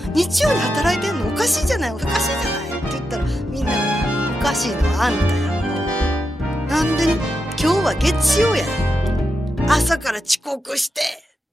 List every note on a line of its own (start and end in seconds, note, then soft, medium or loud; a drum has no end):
0.03 0.42 F2 medium
0.03 3.19 D#3 medium
0.03 0.31 F3 medium
0.03 1.61 G3 medium
0.03 1.61 A3 medium
0.03 0.32 A3 medium
0.03 0.32 D#4 medium
0.03 3.18 F4 medium
0.07 0.33 G4 medium
0.43 0.82 A2 medium
0.43 0.81 C3 loud
0.43 0.81 D#3 loud
0.43 0.71 F3 medium
0.43 0.81 A3 loud
0.43 0.71 A3 medium
0.43 0.72 D#4 medium
0.43 0.72 G4 medium
0.43 0.82 G4 loud
0.43 0.82 C5 loud
0.43 0.82 D#5 loud
0.43 0.82 A5 loud
0.83 1.22 G2 medium
0.83 1.11 F3 medium
0.83 1.09 A3 medium
0.83 1.11 A3 medium
0.83 1.09 C4 medium
0.83 1.10 D#4 medium
0.83 1.12 D#4 medium
0.83 1.09 F4 medium
0.83 1.12 G4 medium
0.83 1.10 A4 medium
0.83 1.10 C5 medium
0.83 1.10 F5 loud
1.10 1.24 A3 medium
1.10 1.24 C4 medium
1.10 1.24 D#4 medium
1.10 1.24 G4 medium
1.10 1.24 A4 medium
1.10 1.24 D#5 medium
1.23 1.62 F2 loud
1.23 1.50 F3 medium
1.23 1.51 A3 medium
1.23 1.50 A#3 medium
1.23 1.50 D4 medium
1.23 1.51 D#4 medium
1.23 1.50 D#4 medium
1.23 1.50 G4 medium
1.23 1.52 G4 medium
1.23 1.50 D5 medium
1.51 1.57 A3 medium
1.51 1.57 C4 medium
1.51 1.58 C4 medium
1.51 1.58 D#4 medium
1.51 1.58 G4 medium
1.51 1.58 A4 medium
1.51 1.58 D#5 medium
1.62 2.01 D#2 loud
1.62 1.90 D#3 medium
1.62 3.21 G3 medium
1.62 3.20 C#4 medium
1.62 1.90 C#4 medium
1.62 1.91 F4 medium
1.62 1.91 G4 medium
2.02 2.41 C#2 loud
2.02 2.40 C#3 loud
2.02 2.30 D#3 medium
2.02 2.41 G3 loud
2.02 2.41 A#3 loud
2.02 2.31 C#4 medium
2.02 2.31 F4 medium
2.02 2.31 G4 medium
2.06 2.42 G4 loud
2.06 2.42 C#5 loud
2.06 2.42 F5 loud
2.06 2.42 A#5 loud
2.42 2.81 D#2 medium
2.42 2.70 D#3 medium
2.42 2.55 A#3 medium
2.42 2.70 C#4 medium
2.42 2.55 C#4 medium
2.42 2.71 F4 medium
2.42 2.56 F4 medium
2.42 2.55 G4 medium
2.42 2.71 G4 medium
2.42 2.56 A#4 medium
2.42 2.56 C#5 medium
2.42 2.56 G5 loud
2.69 2.75 A#3 medium
2.69 2.75 C#4 medium
2.69 2.76 C#4 medium
2.69 2.76 F4 medium
2.69 2.76 G4 medium
2.69 2.77 A#4 medium
2.69 2.76 F5 medium
2.82 3.21 C2 loud
2.82 3.09 D#3 medium
2.82 2.94 G3 medium
2.82 2.94 A#3 medium
2.82 3.10 C#4 medium
2.82 2.95 C#4 medium
2.82 2.94 D#4 medium
2.82 3.10 F4 medium
2.82 2.95 G4 medium
2.82 3.10 G4 medium
2.82 2.95 A#4 medium
2.82 2.96 D#5 medium
3.07 3.21 A#3 medium
3.07 3.21 C#4 medium
3.07 3.22 C#4 medium
3.07 3.21 F4 medium
3.07 3.22 G4 medium
3.07 3.22 A#4 medium
3.07 3.22 F5 medium
3.21 3.35 A#1 loud
3.21 3.49 A#2 medium
3.21 4.79 C3 medium
3.21 3.50 G#3 medium
3.21 5.59 G#3 medium
3.21 4.80 A#3 medium
3.21 3.50 C4 medium
3.21 4.80 D4 medium
3.21 3.51 D4 medium
3.35 3.47 G#1 medium
3.48 3.60 F1 medium
3.61 4.00 D2 loud
3.61 3.89 A#2 medium
3.61 4.00 D3 loud
3.61 4.00 F3 loud
3.61 3.89 G#3 medium
3.61 4.00 G#3 loud
3.61 3.90 C4 medium
3.61 3.90 D4 medium
3.66 4.01 F4 loud
3.66 4.01 C5 loud
3.66 4.01 D5 loud
3.66 4.01 G#5 loud
4.01 4.40 C2 medium
4.01 4.28 A#2 medium
4.01 4.29 G#3 medium
4.01 4.28 G#3 loud
4.01 4.30 C4 medium
4.01 4.28 D4 medium
4.01 4.30 D4 medium
4.01 4.29 D4 loud
4.01 4.28 F4 medium
4.01 4.29 G#4 loud
4.01 4.29 C5 loud
4.01 4.29 F5 loud
4.28 4.68 D3 medium
4.28 4.67 F3 medium
4.28 4.68 G#3 medium
4.28 4.68 A#3 medium
4.28 4.68 D4 medium
4.28 4.67 F4 medium
4.28 4.68 A#4 loud
4.41 4.80 C#2 loud
4.41 4.69 A#2 medium
4.41 4.69 G#3 medium
4.41 4.69 C4 medium
4.41 4.70 D4 medium
4.68 4.80 F3 medium
4.68 4.80 G#3 medium
4.68 4.82 C4 medium
4.68 4.82 D4 medium
4.68 4.81 F4 medium
4.68 4.82 G#4 medium
4.68 4.82 D5 loud
4.80 5.19 D2 loud
4.80 5.08 D3 medium
4.80 6.40 D3 medium
4.80 4.93 F3 medium
4.80 4.93 G#3 medium
4.80 5.09 G#3 medium
4.80 4.94 G#3 medium
4.80 4.93 C4 medium
4.80 5.10 C4 medium
4.80 5.61 C4 medium
4.80 4.94 D4 medium
4.80 4.94 F4 medium
4.80 6.40 F4 medium
4.80 4.93 C5 medium
4.85 5.10 F4 medium
5.07 5.44 F3 medium
5.07 5.44 G#3 medium
5.07 5.45 C4 medium
5.07 5.44 D4 medium
5.07 5.45 F4 medium
5.07 5.45 G#4 medium
5.07 5.44 D5 loud
5.20 5.59 F2 loud
5.20 5.48 D3 medium
5.20 5.48 G#3 medium
5.20 5.49 C4 medium
5.20 5.49 F4 medium
5.47 5.61 G#3 medium
5.47 5.61 C4 medium
5.47 5.61 D4 medium
5.47 5.61 F4 medium
5.47 5.61 G#4 medium
5.47 5.61 C5 medium
5.47 5.61 F5 loud
5.60 5.84 G2 medium
5.60 5.88 G2 medium
5.60 5.88 F3 medium
5.60 6.39 G3 medium
5.60 6.39 B3 medium
5.60 5.85 B3 medium
5.60 5.89 B3 medium
5.60 5.85 D4 medium
5.60 5.89 D4 medium
5.60 5.86 F4 medium
5.60 6.22 G4 medium
5.60 6.23 B4 medium
5.60 5.86 D5 medium
5.60 6.23 G5 loud
5.86 6.23 F3 loud
5.86 6.23 B3 medium
5.86 6.24 B3 loud
5.86 6.23 D4 medium
5.86 6.24 F4 loud
5.86 6.24 G4 loud
5.86 6.24 D5 loud
5.86 muted upright bass stroke soft
5.99 6.39 D2 medium
5.99 6.27 G2 medium
5.99 6.27 F3 medium
5.99 6.28 B3 medium
5.99 6.28 D4 medium
6.38 6.78 C2 medium
6.38 6.67 C3 soft
6.38 6.63 D#3 medium
6.38 6.68 D#3 soft
6.38 6.63 G3 medium
6.38 6.64 G3 medium
6.38 6.64 A#3 medium
6.38 6.63 A#3 medium
6.38 6.63 C4 medium
6.38 6.64 D4 medium
6.38 6.63 D4 medium
6.38 6.64 D#4 medium
6.38 6.63 D#4 medium
6.38 6.64 A#4 medium
6.42 6.68 A#3 medium
6.42 6.69 D4 medium
6.65 6.80 D#3 medium
6.65 6.77 G3 medium
6.65 6.79 A#3 medium
6.65 6.80 C4 medium
6.65 6.79 D#4 medium
6.65 6.79 G4 medium
6.65 6.80 C5 loud
6.78 7.18 A#1 loud
6.78 7.07 C3 medium
6.78 7.07 D#3 medium
6.78 7.03 G3 loud
6.78 7.03 A#3 loud
6.78 7.05 A#3 loud
6.78 7.08 A#3 medium
6.78 7.05 D4 medium
6.78 7.06 D#4 loud
6.78 7.06 G4 medium
6.78 7.06 D5 loud
6.82 7.08 D4 medium
7.04 7.17 F3 medium
7.04 7.17 G3 medium
7.04 7.11 G3 medium
7.04 7.18 A3 medium
7.04 7.11 A#3 medium
7.04 7.12 A#3 loud
7.04 7.18 C4 medium
7.04 7.13 D4 loud
7.04 7.11 D#4 medium
7.04 7.18 D#4 medium
7.04 7.13 G4 loud
7.04 7.12 D#5 loud
7.19 7.58 A1 medium
7.19 7.43 D#3 medium
7.19 7.47 F3 medium
7.19 7.43 A3 medium
7.19 7.47 A3 medium
7.19 7.44 A3 medium
7.19 7.42 C4 medium
7.19 7.44 D#4 loud
7.19 7.48 D#4 medium
7.19 7.44 G4 medium
7.19 7.48 G4 medium
7.19 7.44 C5 loud
7.43 7.56 D#3 medium
7.43 7.56 A3 medium
7.43 7.59 A3 medium
7.43 7.56 C4 medium
7.43 7.59 D#4 medium
7.43 7.59 G4 medium
7.43 7.58 C5 loud
7.57 7.98 G1 loud
7.57 7.95 D#3 medium
7.57 7.86 F3 medium
7.57 7.95 A3 medium
7.57 7.87 A3 medium
7.57 7.97 A3 medium
7.57 7.95 C4 medium
7.57 7.97 D#4 medium
7.57 7.87 D#4 medium
7.57 7.97 G4 medium
7.57 7.97 C5 loud
7.62 7.88 G4 medium
7.97 8.37 C2 medium
7.97 8.26 C3 medium
7.97 8.26 D#3 medium
7.97 8.22 G3 medium
7.97 8.22 A#3 medium
7.97 8.27 A#3 medium
7.97 8.25 D4 loud
7.97 8.21 D#4 medium
7.97 8.25 G4 medium
7.97 8.25 D#5 loud
8.01 8.26 A#3 medium
8.01 8.28 D4 medium
8.22 8.61 G3 medium
8.22 8.61 A#3 medium
8.22 8.60 D#4 medium
8.22 8.63 G4 loud
8.27 8.63 A#3 medium
8.27 8.63 D#4 loud
8.27 8.63 D5 loud
8.39 8.77 G1 loud
8.39 8.66 C3 medium
8.39 8.66 D#3 medium
8.39 8.67 A#3 medium
8.39 8.67 D4 medium
8.63 9.13 D#3 medium
8.63 9.14 A3 medium
8.63 9.14 C4 medium
8.63 9.15 D#4 medium
8.63 9.15 G4 medium
8.63 9.15 C5 loud
8.67 9.16 A3 medium
8.77 9.17 F1 medium
8.77 9.05 F3 medium
8.77 9.06 A3 medium
8.77 9.06 D#4 medium
8.77 9.07 G4 medium
9.03 9.54 F3 medium
9.03 9.55 G3 medium
9.03 9.55 A3 medium
9.03 9.55 C4 medium
9.03 9.55 D#4 medium
9.17 9.57 C2 loud
9.17 9.45 F3 medium
9.17 9.45 A3 medium
9.17 9.46 D#4 medium
9.17 9.46 G4 medium
9.57 9.82 A#1 loud
9.57 9.81 A#2 medium
9.57 9.78 A#2 medium
9.57 9.81 F3 medium
9.57 9.81 G#3 loud
9.57 9.81 G#3 medium
9.57 9.79 G#3 medium
9.57 9.81 A#3 medium
9.57 9.81 C4 medium
9.57 9.79 C4 medium
9.57 9.82 D4 medium
9.57 9.81 D4 medium
9.57 9.79 D4 medium
9.57 9.82 G#4 medium
9.57 9.83 D5 medium
9.57 9.83 F5 medium
9.57 9.83 A#5 medium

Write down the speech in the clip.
日曜に働いてんの？おかしいじゃない？おかしいじゃない」って言ったらみんなが「おかしいのはあんたや」うん。なんで今日は月曜やよ。朝から遅刻して。